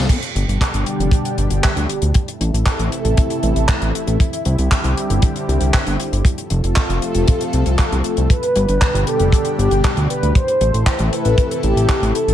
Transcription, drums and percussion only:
0.09 kick, closed hi-hat, crash
0.22 closed hi-hat
0.36 closed hi-hat
0.49 closed hi-hat
0.61 kick, clap, closed hi-hat
0.74 closed hi-hat
0.86 closed hi-hat
1.00 closed hi-hat
1.11 kick, closed hi-hat
1.25 closed hi-hat
1.38 closed hi-hat
1.50 closed hi-hat
1.64 kick, clap, closed hi-hat
1.77 closed hi-hat
1.89 closed hi-hat
2.02 closed hi-hat
2.14 kick, closed hi-hat
2.28 closed hi-hat
2.41 closed hi-hat
2.54 closed hi-hat
2.66 kick, clap, closed hi-hat
2.79 closed hi-hat
2.92 closed hi-hat
3.05 closed hi-hat
3.17 kick, closed hi-hat
3.30 closed hi-hat
3.43 closed hi-hat
3.56 closed hi-hat
3.68 kick, clap, closed hi-hat
3.82 closed hi-hat
3.95 closed hi-hat
4.07 closed hi-hat
4.20 kick, closed hi-hat
4.33 closed hi-hat
4.45 closed hi-hat
4.58 closed hi-hat
4.71 kick, clap, closed hi-hat
4.84 closed hi-hat
4.97 closed hi-hat
5.10 closed hi-hat
5.22 kick, closed hi-hat
5.36 closed hi-hat
5.49 closed hi-hat
5.61 closed hi-hat
5.74 kick, clap, closed hi-hat
5.87 closed hi-hat
6.00 closed hi-hat
6.13 closed hi-hat
6.25 kick, closed hi-hat
6.38 closed hi-hat
6.50 closed hi-hat
6.64 closed hi-hat
6.76 kick, clap, closed hi-hat
6.90 closed hi-hat
7.02 closed hi-hat
7.15 closed hi-hat
7.28 kick, closed hi-hat
7.41 closed hi-hat
7.53 closed hi-hat
7.66 closed hi-hat
7.79 kick, clap, closed hi-hat
7.92 closed hi-hat
8.04 closed hi-hat
8.17 closed hi-hat
8.30 kick, closed hi-hat
8.43 closed hi-hat
8.56 closed hi-hat
8.69 closed hi-hat
8.81 kick, clap, closed hi-hat
8.95 closed hi-hat
9.07 closed hi-hat
9.20 closed hi-hat
9.32 kick, closed hi-hat
9.45 closed hi-hat
9.59 closed hi-hat
9.71 closed hi-hat
9.84 kick, clap, closed hi-hat
9.97 closed hi-hat
10.10 closed hi-hat
10.23 closed hi-hat
10.35 kick, closed hi-hat
10.48 closed hi-hat
10.61 closed hi-hat
10.74 closed hi-hat
10.86 kick, clap, closed hi-hat
10.99 closed hi-hat
11.13 closed hi-hat
11.25 closed hi-hat
11.38 kick, closed hi-hat
11.51 closed hi-hat
11.63 closed hi-hat
11.77 closed hi-hat
11.89 kick, clap, closed hi-hat
12.03 closed hi-hat
12.15 closed hi-hat
12.28 closed hi-hat

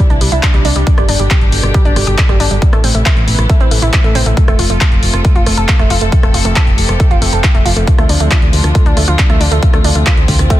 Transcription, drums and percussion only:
0.10 closed hi-hat
0.21 open hi-hat
0.32 closed hi-hat
0.43 kick, clap, closed hi-hat
0.54 closed hi-hat
0.65 open hi-hat
0.76 closed hi-hat
0.87 kick, closed hi-hat
0.98 cross-stick, closed hi-hat
1.09 open hi-hat
1.20 closed hi-hat
1.31 kick, clap, closed hi-hat
1.41 closed hi-hat
1.52 open hi-hat
1.63 cross-stick, closed hi-hat
1.74 kick, closed hi-hat
1.85 closed hi-hat
1.96 cross-stick, open hi-hat
2.07 closed hi-hat
2.18 kick, clap, closed hi-hat
2.29 cross-stick, closed hi-hat
2.40 open hi-hat
2.51 closed hi-hat
2.62 kick, closed hi-hat
2.73 cross-stick, closed hi-hat
2.84 open hi-hat
2.95 closed hi-hat
3.06 kick, clap, closed hi-hat
3.17 closed hi-hat
3.28 open hi-hat
3.39 cross-stick, closed hi-hat
3.50 kick, closed hi-hat
3.60 closed hi-hat
3.71 open hi-hat
3.82 closed hi-hat
3.93 kick, clap, closed hi-hat
4.04 closed hi-hat
4.15 open hi-hat
4.26 closed hi-hat
4.37 kick, closed hi-hat
4.48 cross-stick, closed hi-hat
4.59 open hi-hat
4.70 closed hi-hat
4.81 kick, clap, closed hi-hat
4.92 closed hi-hat
5.03 open hi-hat
5.14 cross-stick, closed hi-hat
5.25 kick, closed hi-hat
5.36 closed hi-hat
5.46 cross-stick, open hi-hat
5.58 closed hi-hat
5.68 kick, clap, closed hi-hat
5.79 cross-stick, closed hi-hat
5.90 open hi-hat
6.01 closed hi-hat
6.12 kick, closed hi-hat
6.23 cross-stick, closed hi-hat
6.34 open hi-hat
6.45 closed hi-hat
6.56 kick, clap, closed hi-hat
6.67 closed hi-hat
6.78 open hi-hat
6.89 cross-stick, closed hi-hat
7.00 kick, closed hi-hat
7.11 closed hi-hat
7.22 open hi-hat
7.33 closed hi-hat
7.44 kick, clap, closed hi-hat
7.55 closed hi-hat
7.66 open hi-hat
7.77 closed hi-hat
7.87 kick, closed hi-hat
7.98 cross-stick, closed hi-hat
8.09 open hi-hat
8.20 closed hi-hat
8.31 kick, clap, closed hi-hat
8.42 closed hi-hat
8.53 open hi-hat
8.64 cross-stick, closed hi-hat
8.75 kick, closed hi-hat
8.86 closed hi-hat
8.97 cross-stick, open hi-hat
9.08 closed hi-hat
9.19 kick, clap, closed hi-hat
9.30 cross-stick, closed hi-hat
9.41 open hi-hat
9.52 closed hi-hat
9.63 kick, closed hi-hat
9.73 cross-stick, closed hi-hat
9.84 open hi-hat
9.95 closed hi-hat
10.06 kick, clap, closed hi-hat
10.17 closed hi-hat
10.28 kick, open hi-hat
10.39 cross-stick, closed hi-hat
10.50 kick, closed hi-hat

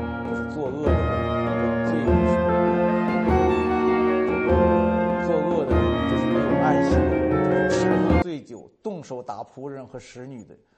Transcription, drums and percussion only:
0.25 frame drum
0.66 frame drum
0.86 frame drum
1.47 frame drum
1.87 frame drum
2.07 frame drum
2.68 frame drum
3.08 frame drum
3.28 frame drum
3.88 frame drum
4.28 frame drum
4.49 frame drum
5.10 frame drum
5.51 frame drum
5.71 frame drum
6.31 frame drum
6.71 frame drum
6.91 frame drum
7.52 frame drum
7.91 frame drum
8.10 frame drum

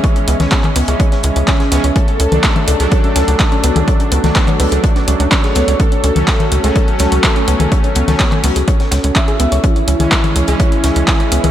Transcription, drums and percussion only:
0.04 kick, closed hi-hat
0.16 closed hi-hat
0.28 closed hi-hat
0.40 snare, closed hi-hat, low conga
0.52 kick, snare, clap, closed hi-hat
0.64 clap, closed hi-hat, low conga
0.76 closed hi-hat, open hi-hat
0.88 closed hi-hat
1.00 kick, closed hi-hat
1.12 snare, closed hi-hat
1.23 closed hi-hat
1.36 closed hi-hat
1.48 kick, snare, clap, closed hi-hat
1.60 snare, closed hi-hat
1.72 snare, closed hi-hat
1.84 closed hi-hat
1.96 kick, closed hi-hat
2.08 closed hi-hat
2.20 closed hi-hat
2.32 closed hi-hat, low conga
2.43 kick, snare, clap, closed hi-hat
2.56 closed hi-hat, low conga
2.68 closed hi-hat
2.80 closed hi-hat
2.91 kick, closed hi-hat
3.04 closed hi-hat
3.16 snare, closed hi-hat
3.28 closed hi-hat
3.39 kick, snare, clap, closed hi-hat
3.52 closed hi-hat
3.63 closed hi-hat
3.76 closed hi-hat, low conga
3.88 kick, closed hi-hat
4.00 closed hi-hat
4.12 closed hi-hat
4.24 snare, closed hi-hat, low conga
4.35 kick, snare, clap, closed hi-hat
4.48 clap, closed hi-hat, low conga
4.60 closed hi-hat, open hi-hat
4.72 closed hi-hat
4.84 kick, closed hi-hat
4.96 snare, closed hi-hat
5.08 closed hi-hat
5.20 closed hi-hat
5.32 kick, snare, clap, closed hi-hat
5.44 snare, closed hi-hat
5.55 snare, closed hi-hat
5.68 closed hi-hat
5.80 kick, closed hi-hat
5.92 closed hi-hat
6.04 closed hi-hat
6.16 closed hi-hat, low conga
6.28 kick, snare, clap, closed hi-hat
6.40 closed hi-hat, low conga
6.52 closed hi-hat
6.64 closed hi-hat
6.76 kick, closed hi-hat
6.88 closed hi-hat
6.99 snare, closed hi-hat
7.12 closed hi-hat
7.24 kick, snare, clap, closed hi-hat
7.36 closed hi-hat
7.48 closed hi-hat
7.60 closed hi-hat, low conga
7.72 kick, closed hi-hat
7.84 closed hi-hat
7.95 closed hi-hat
8.08 snare, closed hi-hat, low conga
8.19 kick, snare, clap, closed hi-hat
8.32 clap, closed hi-hat, low conga
8.44 closed hi-hat, open hi-hat
8.56 closed hi-hat
8.68 kick, closed hi-hat
8.80 snare, closed hi-hat
8.91 snare, closed hi-hat
9.04 closed hi-hat
9.16 kick, clap, closed hi-hat
9.28 closed hi-hat
9.40 closed hi-hat
9.52 closed hi-hat
9.64 kick, closed hi-hat
9.76 closed hi-hat
9.88 closed hi-hat
10.00 closed hi-hat, low conga
10.11 kick, snare, clap, closed hi-hat
10.24 closed hi-hat, low conga
10.36 closed hi-hat
10.47 closed hi-hat
10.60 kick, closed hi-hat
10.72 closed hi-hat
10.84 snare, closed hi-hat
10.96 closed hi-hat
11.08 kick, snare, clap, closed hi-hat
11.20 closed hi-hat
11.32 closed hi-hat
11.44 closed hi-hat, low conga

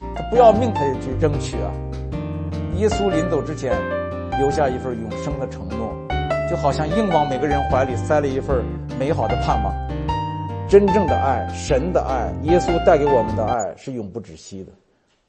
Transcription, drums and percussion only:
0.14 closed hi-hat
0.33 closed hi-hat
0.53 kick, cross-stick, closed hi-hat
0.73 closed hi-hat
0.93 closed hi-hat
1.13 closed hi-hat
1.33 kick, cross-stick, closed hi-hat
1.53 closed hi-hat
1.73 closed hi-hat
1.92 cross-stick, closed hi-hat
2.12 kick, closed hi-hat
2.33 closed hi-hat
2.53 cross-stick, closed hi-hat
2.72 closed hi-hat
2.92 kick, closed hi-hat
3.12 cross-stick, closed hi-hat
3.32 closed hi-hat
3.52 closed hi-hat
3.72 kick, cross-stick, closed hi-hat
3.91 closed hi-hat
4.11 closed hi-hat
4.31 closed hi-hat
4.51 kick, cross-stick, closed hi-hat
4.71 closed hi-hat
4.90 closed hi-hat
5.10 cross-stick, closed hi-hat
5.30 kick, closed hi-hat
5.51 closed hi-hat
5.70 cross-stick, closed hi-hat
5.90 closed hi-hat
6.10 kick, closed hi-hat
6.30 cross-stick
6.50 closed hi-hat
6.70 closed hi-hat
6.90 kick, cross-stick, closed hi-hat
7.10 closed hi-hat
7.30 closed hi-hat
7.50 closed hi-hat
7.70 kick, cross-stick, closed hi-hat
7.89 closed hi-hat
8.09 closed hi-hat
8.29 cross-stick, closed hi-hat
8.49 kick, closed hi-hat
8.69 closed hi-hat
8.89 cross-stick, closed hi-hat
9.09 closed hi-hat
9.29 kick, closed hi-hat
9.49 cross-stick, closed hi-hat
9.69 closed hi-hat
9.89 closed hi-hat
10.08 kick, cross-stick, closed hi-hat
10.28 closed hi-hat
10.48 closed hi-hat
10.68 closed hi-hat
10.88 kick, cross-stick, closed hi-hat
11.08 closed hi-hat
11.28 closed hi-hat
11.48 cross-stick, closed hi-hat
11.68 kick, closed hi-hat
11.88 closed hi-hat
12.08 cross-stick, closed hi-hat
12.28 closed hi-hat
12.48 kick, closed hi-hat
12.68 cross-stick
12.88 closed hi-hat
13.08 closed hi-hat
13.28 kick, cross-stick, closed hi-hat
13.47 closed hi-hat

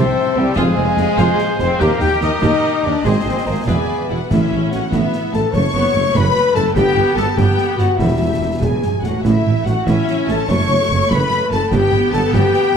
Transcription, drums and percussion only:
0.56 concert bass drum, snare
0.97 snare
1.18 concert bass drum, snare
1.39 snare
1.59 snare
1.80 concert bass drum, snare
2.00 snare
2.21 snare
2.42 concert bass drum, snare
3.05 concert bass drum, snare
3.68 concert bass drum, snare
4.31 concert bass drum, snare, crash
4.72 snare
4.92 concert bass drum, snare
5.13 snare
5.34 snare
5.54 concert bass drum, snare
6.15 concert bass drum, snare
6.35 snare
6.55 snare
6.76 concert bass drum, snare, crash
7.17 snare
7.38 concert bass drum, snare
7.58 snare
7.79 snare
7.99 concert bass drum, snare
8.61 concert bass drum, snare
8.82 snare
9.04 snare
9.25 concert bass drum, snare, crash
9.66 snare
9.87 concert bass drum, snare
10.08 snare
10.28 snare
10.49 concert bass drum, snare
11.11 concert bass drum, snare
11.31 snare
11.52 snare
11.71 concert bass drum, snare, crash
12.13 snare
12.33 concert bass drum, snare
12.54 snare

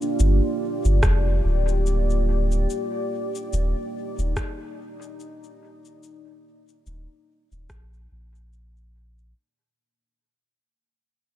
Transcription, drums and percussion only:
0.01 shaker
0.20 shaker
0.85 shaker
1.03 kick, cross-stick, shaker
1.68 shaker
1.86 shaker
2.10 shaker
2.52 shaker
2.70 shaker
3.35 shaker
3.53 shaker
4.19 shaker
4.37 kick, cross-stick, shaker
5.02 shaker
5.20 shaker
5.44 shaker
5.85 shaker
6.03 shaker
6.68 shaker
6.86 shaker
7.52 shaker
7.70 kick, cross-stick, shaker
7.93 shaker
8.35 shaker
8.53 shaker
8.77 shaker
9.18 shaker

